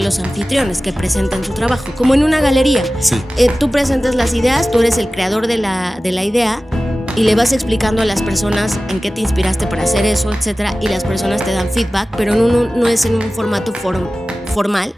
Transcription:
Already playing: G2 D3 F4 G4
0.07 cajon bass
0.15 D2
0.24 F4, cajon bass, clap
0.42 G2, clap
0.59 A2, cajon bass, cajon slap, clap
0.70 C#2
0.78 B2
0.96 C2 C3 E4, cajon bass, cajon slap
1.15 G3 B4
1.32 C2, cajon slap, clap
1.50 A4, cajon bass, cajon slap
1.59 G2
1.68 G4, cajon bass, clap
1.86 C2 D4, clap
2.04 cajon slap, clap
2.12 G2
2.23 F4
2.40 C2 C3 C5, cajon bass, cajon slap
2.58 G3 C5
2.75 C2 D4, cajon slap, clap
2.94 A4, cajon bass
3.03 G2
3.12 cajon bass, clap
3.30 C2 E4, clap
3.47 B2, cajon bass, cajon slap, clap
3.57 G2
3.66 C3
3.83 D2 D3 D4 E4, cajon bass, cajon slap
4.01 D4 B4, cajon slap
4.20 D2, cajon slap, clap
4.38 A4, cajon bass, cajon slap
4.48 A1
4.56 F4, cajon bass, clap
4.74 D2, clap
4.92 C3, cajon bass, cajon slap, clap
5.01 A1
5.11 D3
5.28 E2 E4
5.47 G#3
6.20 B3
6.39 B3
6.58 E4
6.71 E1 B2 E3 G#3 B3 E4, cajon bass
6.89 G#3 B3 E4
6.99 B1
7.06 G#3 B3 E4, cajon slap, clap
7.12 E3 G#3 B3 E4
7.16 E3 G#3 B3 E4
7.21 E3 G#3 B3 E4
7.25 B2 E3 G#3 B3 E4, cajon bass, clap
7.44 muted nylon-string guitar stroke, clap
7.61 B1 G#3 B3 E4
7.79 E1 E3 G#3 B3 E4, cajon slap
7.99 clap
8.14 E1 B2 E3 G#3 B3 E4, cajon bass, cajon slap
8.34 G#3 B3 E4
8.43 B1
8.52 G#3 B3 E4, cajon slap, clap
8.57 E3 B3 E4
8.62 E3 G#3 B3 E4
8.66 E3 G#3 B3 E4
8.70 B2 E3 G#3 B3 E4, cajon bass, clap
8.88 muted nylon-string guitar stroke, cajon slap, clap
9.06 B1 G#3 B3 E4
9.24 C2 E3 G#3 B3 E4, cajon slap
9.44 clap
9.60 F1 C3 F3 A3 C4 F4, cajon bass
9.70 F3 A3 C4 F4
9.74 F3 A3 C4 F4
9.79 C3 F3 A3 C4 F4
9.87 C2
9.96 A3 C4 F4, cajon slap, clap
10.15 cajon bass, clap
10.32 muted nylon-string guitar stroke, cajon slap, clap
10.50 C2
10.67 F1 F3 A3 C4 F4, cajon slap
10.86 A3 C4 F4, clap
11.04 F1 C3 F3 A3 C4 F4, cajon bass
11.08 F3 A3 C4 F4
11.13 F3 A3 C4 F4
11.18 F3 A3 C4 F4
11.22 C3 F3 A3 C4 F4
11.32 C2
11.41 A3 C4 F4, cajon slap, clap
11.59 cajon bass, cajon slap, clap
11.77 muted nylon-string guitar stroke, clap
11.95 G#1
12.12 A1 F3 A3 C4 F4, cajon slap
12.30 B1 A3 C4 F4, clap
12.49 C2 C3 E4, cajon bass, cajon slap
12.68 C3 F4
12.85 G4, cajon slap, clap
13.03 G2 G3 A4, cajon bass, cajon slap, clap
13.21 cajon slap, clap
13.41 C3 B4
13.57 G4, cajon slap
13.75 G4, clap
13.93 F2 F3 A3 C4 G#4, cajon bass
13.98 F4
14.05 G#4
14.12 F3 A4
14.29 F4, cajon slap, clap
14.47 C2 F3 A4, cajon bass, cajon slap, clap

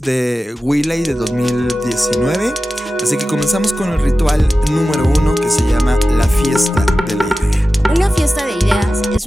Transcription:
0.51 G#3 F#4 B4
0.84 closed hi-hat
1.05 closed hi-hat
1.27 closed hi-hat
1.48 closed hi-hat
1.70 closed hi-hat
1.92 closed hi-hat
2.13 closed hi-hat
2.35 closed hi-hat
2.56 closed hi-hat
2.64 closed hi-hat
2.71 closed hi-hat
2.78 closed hi-hat
2.99 closed hi-hat
3.21 closed hi-hat
3.43 closed hi-hat
3.64 closed hi-hat
3.96 F1 F3 D#4 G#4
4.29 closed hi-hat
4.40 kick
4.50 closed hi-hat
4.67 closed hi-hat
4.94 closed hi-hat
5.05 kick
5.15 F1, closed hi-hat
5.37 closed hi-hat
5.58 kick, closed hi-hat
5.69 F1
5.80 closed hi-hat
6.02 closed hi-hat
6.23 kick, closed hi-hat
6.45 closed hi-hat
6.55 cross-stick
6.66 closed hi-hat
6.77 kick, cross-stick
6.88 D#1, cross-stick, closed hi-hat
6.99 cross-stick
7.10 closed hi-hat
7.20 cross-stick
7.31 cross-stick
7.37 closed hi-hat
7.42 G#1 G#3 F#4 B4
7.53 closed hi-hat
7.74 closed hi-hat
7.85 cross-stick
7.96 closed hi-hat
8.18 kick, closed hi-hat
8.39 closed hi-hat
8.61 G#1, closed hi-hat
8.71 cross-stick
8.82 kick, closed hi-hat
9.04 closed hi-hat
9.15 G#1

